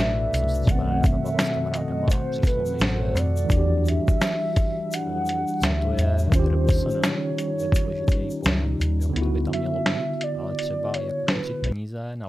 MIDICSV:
0, 0, Header, 1, 6, 480
1, 0, Start_track
1, 0, Key_signature, 2, "major"
1, 0, Tempo, 705882
1, 460, Time_signature, 4, 2, 24, 8
1, 7972, End_track
2, 0, Start_track
2, 0, Title_t, "Soft synth lead"
2, 0, Program_c, 0, 80
2, 0, Note_on_c, 0, 76, 111
2, 483, Note_on_c, 0, 78, 92
2, 493, Note_off_c, 0, 76, 0
2, 719, Note_on_c, 0, 76, 112
2, 729, Note_off_c, 0, 78, 0
2, 1197, Note_on_c, 0, 75, 96
2, 1208, Note_off_c, 0, 76, 0
2, 1429, Note_off_c, 0, 75, 0
2, 1434, Note_on_c, 0, 72, 98
2, 1651, Note_off_c, 0, 72, 0
2, 1678, Note_on_c, 0, 71, 95
2, 1926, Note_on_c, 0, 72, 91
2, 1936, Note_off_c, 0, 71, 0
2, 2164, Note_on_c, 0, 74, 91
2, 2174, Note_off_c, 0, 72, 0
2, 2642, Note_on_c, 0, 76, 117
2, 2652, Note_off_c, 0, 74, 0
2, 3362, Note_on_c, 0, 78, 109
2, 3372, Note_off_c, 0, 76, 0
2, 3837, Note_on_c, 0, 76, 97
2, 3847, Note_off_c, 0, 78, 0
2, 4309, Note_off_c, 0, 76, 0
2, 4319, Note_on_c, 0, 72, 90
2, 4799, Note_on_c, 0, 73, 98
2, 4809, Note_off_c, 0, 72, 0
2, 5990, Note_off_c, 0, 73, 0
2, 6481, Note_on_c, 0, 76, 124
2, 6959, Note_on_c, 0, 74, 116
2, 6970, Note_off_c, 0, 76, 0
2, 7445, Note_on_c, 0, 73, 97
2, 7455, Note_off_c, 0, 74, 0
2, 7685, Note_on_c, 0, 71, 89
2, 7695, Note_off_c, 0, 73, 0
2, 7972, Note_off_c, 0, 71, 0
2, 7972, End_track
3, 0, Start_track
3, 0, Title_t, "Glass harmonica"
3, 0, Program_c, 1, 92
3, 0, Note_on_c, 1, 57, 66
3, 0, Note_on_c, 1, 66, 56
3, 0, Note_on_c, 1, 69, 55
3, 0, Note_on_c, 1, 71, 58
3, 0, Note_on_c, 1, 74, 61
3, 0, Note_on_c, 1, 76, 68
3, 436, Note_off_c, 1, 74, 0
3, 436, Note_off_c, 1, 76, 0
3, 441, Note_off_c, 1, 71, 0
3, 460, Note_on_c, 1, 60, 56
3, 460, Note_on_c, 1, 78, 64
3, 2352, Note_off_c, 1, 69, 0
3, 2354, Note_off_c, 1, 57, 0
3, 2354, Note_off_c, 1, 66, 0
3, 2361, Note_off_c, 1, 60, 0
3, 2361, Note_off_c, 1, 78, 0
3, 2378, Note_on_c, 1, 55, 68
3, 2378, Note_on_c, 1, 62, 69
3, 2378, Note_on_c, 1, 64, 57
3, 4280, Note_off_c, 1, 62, 0
3, 4280, Note_off_c, 1, 64, 0
3, 4303, Note_on_c, 1, 63, 61
3, 4304, Note_on_c, 1, 61, 66
3, 6192, Note_off_c, 1, 55, 0
3, 6202, Note_off_c, 1, 63, 0
3, 6203, Note_off_c, 1, 61, 0
3, 7972, End_track
4, 0, Start_track
4, 0, Title_t, "Tine electric piano"
4, 0, Program_c, 2, 4
4, 0, Control_c, 2, 64, 127
4, 0, Note_on_c, 2, 47, 59
4, 0, Note_on_c, 2, 57, 57
4, 0, Note_on_c, 2, 62, 56
4, 0, Note_on_c, 2, 64, 52
4, 0, Note_on_c, 2, 74, 66
4, 414, Note_off_c, 2, 47, 0
4, 424, Note_off_c, 2, 57, 0
4, 425, Note_on_c, 2, 47, 62
4, 434, Note_off_c, 2, 62, 0
4, 445, Note_off_c, 2, 64, 0
4, 452, Note_on_c, 2, 57, 52
4, 455, Note_off_c, 2, 74, 0
4, 469, Control_c, 2, 64, 0
4, 479, Note_on_c, 2, 51, 49
4, 507, Note_on_c, 2, 60, 64
4, 582, Control_c, 2, 64, 127
4, 2335, Note_off_c, 2, 47, 0
4, 2344, Note_on_c, 2, 52, 64
4, 2349, Note_off_c, 2, 57, 0
4, 2363, Note_off_c, 2, 51, 0
4, 2372, Note_on_c, 2, 62, 58
4, 2376, Note_off_c, 2, 60, 0
4, 2390, Control_c, 2, 64, 0
4, 2398, Note_on_c, 2, 66, 51
4, 2427, Note_on_c, 2, 67, 62
4, 2497, Control_c, 2, 64, 127
4, 4255, Note_off_c, 2, 52, 0
4, 4264, Note_on_c, 2, 51, 61
4, 4269, Note_off_c, 2, 62, 0
4, 4282, Note_off_c, 2, 66, 0
4, 4291, Note_on_c, 2, 61, 56
4, 4296, Note_off_c, 2, 67, 0
4, 4308, Control_c, 2, 64, 0
4, 4319, Note_on_c, 2, 65, 57
4, 4347, Note_on_c, 2, 67, 72
4, 4422, Control_c, 2, 64, 127
4, 6175, Note_off_c, 2, 51, 0
4, 6185, Note_on_c, 2, 50, 63
4, 6189, Note_off_c, 2, 61, 0
4, 6203, Note_off_c, 2, 65, 0
4, 6212, Note_on_c, 2, 59, 61
4, 6216, Note_off_c, 2, 67, 0
4, 6230, Control_c, 2, 64, 0
4, 6240, Note_on_c, 2, 64, 62
4, 6268, Note_on_c, 2, 66, 65
4, 6353, Control_c, 2, 64, 127
4, 7972, Note_off_c, 2, 50, 0
4, 7972, Note_off_c, 2, 59, 0
4, 7972, Note_off_c, 2, 64, 0
4, 7972, Note_off_c, 2, 66, 0
4, 7972, End_track
5, 0, Start_track
5, 0, Title_t, "Fingered electric bass"
5, 0, Program_c, 3, 33
5, 0, Note_on_c, 3, 33, 89
5, 178, Note_off_c, 3, 33, 0
5, 223, Note_on_c, 3, 36, 88
5, 419, Note_off_c, 3, 36, 0
5, 459, Note_on_c, 3, 35, 113
5, 779, Note_off_c, 3, 35, 0
5, 1902, Note_on_c, 3, 33, 98
5, 2142, Note_off_c, 3, 33, 0
5, 2142, Note_on_c, 3, 41, 84
5, 2338, Note_off_c, 3, 41, 0
5, 2381, Note_on_c, 3, 40, 98
5, 2700, Note_off_c, 3, 40, 0
5, 3821, Note_on_c, 3, 38, 98
5, 4018, Note_off_c, 3, 38, 0
5, 4062, Note_on_c, 3, 40, 83
5, 4258, Note_off_c, 3, 40, 0
5, 4299, Note_on_c, 3, 39, 111
5, 4618, Note_off_c, 3, 39, 0
5, 5743, Note_on_c, 3, 37, 78
5, 5939, Note_off_c, 3, 37, 0
5, 5983, Note_on_c, 3, 39, 93
5, 6179, Note_off_c, 3, 39, 0
5, 6223, Note_on_c, 3, 38, 97
5, 6419, Note_off_c, 3, 38, 0
5, 7903, Note_on_c, 3, 35, 72
5, 7972, Note_off_c, 3, 35, 0
5, 7972, End_track
6, 0, Start_track
6, 0, Title_t, "Drums"
6, 229, Note_on_c, 9, 82, 49
6, 232, Note_on_c, 9, 42, 64
6, 297, Note_off_c, 9, 82, 0
6, 300, Note_off_c, 9, 42, 0
6, 368, Note_on_c, 9, 82, 53
6, 436, Note_off_c, 9, 82, 0
6, 458, Note_on_c, 9, 36, 116
6, 462, Note_on_c, 9, 82, 59
6, 469, Note_on_c, 9, 42, 78
6, 526, Note_off_c, 9, 36, 0
6, 530, Note_off_c, 9, 82, 0
6, 537, Note_off_c, 9, 42, 0
6, 705, Note_on_c, 9, 82, 54
6, 708, Note_on_c, 9, 36, 96
6, 720, Note_on_c, 9, 42, 55
6, 773, Note_off_c, 9, 82, 0
6, 776, Note_off_c, 9, 36, 0
6, 788, Note_off_c, 9, 42, 0
6, 855, Note_on_c, 9, 82, 41
6, 923, Note_off_c, 9, 82, 0
6, 944, Note_on_c, 9, 26, 97
6, 944, Note_on_c, 9, 38, 106
6, 948, Note_on_c, 9, 42, 78
6, 948, Note_on_c, 9, 82, 65
6, 1012, Note_off_c, 9, 26, 0
6, 1012, Note_off_c, 9, 38, 0
6, 1016, Note_off_c, 9, 42, 0
6, 1016, Note_off_c, 9, 82, 0
6, 1181, Note_on_c, 9, 42, 60
6, 1185, Note_on_c, 9, 82, 42
6, 1249, Note_off_c, 9, 42, 0
6, 1253, Note_off_c, 9, 82, 0
6, 1412, Note_on_c, 9, 36, 87
6, 1427, Note_on_c, 9, 82, 76
6, 1438, Note_on_c, 9, 42, 89
6, 1480, Note_off_c, 9, 36, 0
6, 1495, Note_off_c, 9, 82, 0
6, 1506, Note_off_c, 9, 42, 0
6, 1654, Note_on_c, 9, 36, 81
6, 1655, Note_on_c, 9, 82, 45
6, 1680, Note_on_c, 9, 42, 57
6, 1722, Note_off_c, 9, 36, 0
6, 1723, Note_off_c, 9, 82, 0
6, 1748, Note_off_c, 9, 42, 0
6, 1808, Note_on_c, 9, 82, 45
6, 1876, Note_off_c, 9, 82, 0
6, 1899, Note_on_c, 9, 82, 56
6, 1913, Note_on_c, 9, 42, 72
6, 1914, Note_on_c, 9, 26, 85
6, 1914, Note_on_c, 9, 38, 108
6, 1967, Note_off_c, 9, 82, 0
6, 1981, Note_off_c, 9, 42, 0
6, 1982, Note_off_c, 9, 26, 0
6, 1982, Note_off_c, 9, 38, 0
6, 2149, Note_on_c, 9, 82, 47
6, 2155, Note_on_c, 9, 42, 62
6, 2217, Note_off_c, 9, 82, 0
6, 2223, Note_off_c, 9, 42, 0
6, 2288, Note_on_c, 9, 82, 57
6, 2356, Note_off_c, 9, 82, 0
6, 2379, Note_on_c, 9, 36, 108
6, 2380, Note_on_c, 9, 82, 64
6, 2391, Note_on_c, 9, 42, 81
6, 2447, Note_off_c, 9, 36, 0
6, 2448, Note_off_c, 9, 82, 0
6, 2459, Note_off_c, 9, 42, 0
6, 2622, Note_on_c, 9, 82, 49
6, 2641, Note_on_c, 9, 42, 54
6, 2690, Note_off_c, 9, 82, 0
6, 2709, Note_off_c, 9, 42, 0
6, 2774, Note_on_c, 9, 82, 48
6, 2775, Note_on_c, 9, 36, 82
6, 2842, Note_off_c, 9, 82, 0
6, 2843, Note_off_c, 9, 36, 0
6, 2866, Note_on_c, 9, 38, 117
6, 2866, Note_on_c, 9, 82, 68
6, 2867, Note_on_c, 9, 26, 88
6, 2871, Note_on_c, 9, 42, 67
6, 2934, Note_off_c, 9, 38, 0
6, 2934, Note_off_c, 9, 82, 0
6, 2935, Note_off_c, 9, 26, 0
6, 2939, Note_off_c, 9, 42, 0
6, 3102, Note_on_c, 9, 82, 44
6, 3103, Note_on_c, 9, 42, 69
6, 3105, Note_on_c, 9, 36, 91
6, 3170, Note_off_c, 9, 82, 0
6, 3171, Note_off_c, 9, 42, 0
6, 3173, Note_off_c, 9, 36, 0
6, 3344, Note_on_c, 9, 82, 76
6, 3357, Note_on_c, 9, 42, 84
6, 3412, Note_off_c, 9, 82, 0
6, 3425, Note_off_c, 9, 42, 0
6, 3574, Note_on_c, 9, 82, 44
6, 3598, Note_on_c, 9, 42, 57
6, 3642, Note_off_c, 9, 82, 0
6, 3666, Note_off_c, 9, 42, 0
6, 3724, Note_on_c, 9, 82, 46
6, 3792, Note_off_c, 9, 82, 0
6, 3818, Note_on_c, 9, 82, 63
6, 3831, Note_on_c, 9, 42, 73
6, 3832, Note_on_c, 9, 26, 83
6, 3832, Note_on_c, 9, 38, 98
6, 3886, Note_off_c, 9, 82, 0
6, 3899, Note_off_c, 9, 42, 0
6, 3900, Note_off_c, 9, 26, 0
6, 3900, Note_off_c, 9, 38, 0
6, 4067, Note_on_c, 9, 82, 46
6, 4072, Note_on_c, 9, 42, 63
6, 4135, Note_off_c, 9, 82, 0
6, 4140, Note_off_c, 9, 42, 0
6, 4205, Note_on_c, 9, 82, 52
6, 4273, Note_off_c, 9, 82, 0
6, 4298, Note_on_c, 9, 36, 107
6, 4301, Note_on_c, 9, 82, 58
6, 4308, Note_on_c, 9, 42, 77
6, 4366, Note_off_c, 9, 36, 0
6, 4369, Note_off_c, 9, 82, 0
6, 4376, Note_off_c, 9, 42, 0
6, 4543, Note_on_c, 9, 82, 50
6, 4548, Note_on_c, 9, 36, 100
6, 4558, Note_on_c, 9, 42, 61
6, 4611, Note_off_c, 9, 82, 0
6, 4616, Note_off_c, 9, 36, 0
6, 4626, Note_off_c, 9, 42, 0
6, 4693, Note_on_c, 9, 82, 42
6, 4761, Note_off_c, 9, 82, 0
6, 4784, Note_on_c, 9, 26, 89
6, 4784, Note_on_c, 9, 38, 111
6, 4784, Note_on_c, 9, 82, 67
6, 4789, Note_on_c, 9, 42, 73
6, 4852, Note_off_c, 9, 26, 0
6, 4852, Note_off_c, 9, 38, 0
6, 4852, Note_off_c, 9, 82, 0
6, 4857, Note_off_c, 9, 42, 0
6, 5022, Note_on_c, 9, 42, 69
6, 5023, Note_on_c, 9, 82, 46
6, 5090, Note_off_c, 9, 42, 0
6, 5091, Note_off_c, 9, 82, 0
6, 5163, Note_on_c, 9, 82, 44
6, 5231, Note_off_c, 9, 82, 0
6, 5252, Note_on_c, 9, 36, 85
6, 5266, Note_on_c, 9, 82, 78
6, 5277, Note_on_c, 9, 42, 87
6, 5320, Note_off_c, 9, 36, 0
6, 5334, Note_off_c, 9, 82, 0
6, 5345, Note_off_c, 9, 42, 0
6, 5494, Note_on_c, 9, 36, 91
6, 5494, Note_on_c, 9, 82, 47
6, 5519, Note_on_c, 9, 42, 62
6, 5562, Note_off_c, 9, 36, 0
6, 5562, Note_off_c, 9, 82, 0
6, 5587, Note_off_c, 9, 42, 0
6, 5645, Note_on_c, 9, 82, 52
6, 5713, Note_off_c, 9, 82, 0
6, 5738, Note_on_c, 9, 82, 67
6, 5751, Note_on_c, 9, 42, 74
6, 5752, Note_on_c, 9, 26, 85
6, 5752, Note_on_c, 9, 38, 112
6, 5806, Note_off_c, 9, 82, 0
6, 5819, Note_off_c, 9, 42, 0
6, 5820, Note_off_c, 9, 26, 0
6, 5820, Note_off_c, 9, 38, 0
6, 5990, Note_on_c, 9, 82, 43
6, 5993, Note_on_c, 9, 42, 67
6, 6058, Note_off_c, 9, 82, 0
6, 6061, Note_off_c, 9, 42, 0
6, 6129, Note_on_c, 9, 82, 52
6, 6197, Note_off_c, 9, 82, 0
6, 6230, Note_on_c, 9, 42, 78
6, 6298, Note_off_c, 9, 42, 0
6, 6482, Note_on_c, 9, 42, 51
6, 6550, Note_off_c, 9, 42, 0
6, 6705, Note_on_c, 9, 26, 86
6, 6705, Note_on_c, 9, 38, 107
6, 6709, Note_on_c, 9, 42, 67
6, 6773, Note_off_c, 9, 26, 0
6, 6773, Note_off_c, 9, 38, 0
6, 6777, Note_off_c, 9, 42, 0
6, 6942, Note_on_c, 9, 42, 65
6, 7010, Note_off_c, 9, 42, 0
6, 7199, Note_on_c, 9, 42, 84
6, 7267, Note_off_c, 9, 42, 0
6, 7439, Note_on_c, 9, 42, 61
6, 7507, Note_off_c, 9, 42, 0
6, 7672, Note_on_c, 9, 26, 77
6, 7672, Note_on_c, 9, 38, 104
6, 7672, Note_on_c, 9, 42, 70
6, 7740, Note_off_c, 9, 26, 0
6, 7740, Note_off_c, 9, 38, 0
6, 7740, Note_off_c, 9, 42, 0
6, 7914, Note_on_c, 9, 42, 59
6, 7972, Note_off_c, 9, 42, 0
6, 7972, End_track
0, 0, End_of_file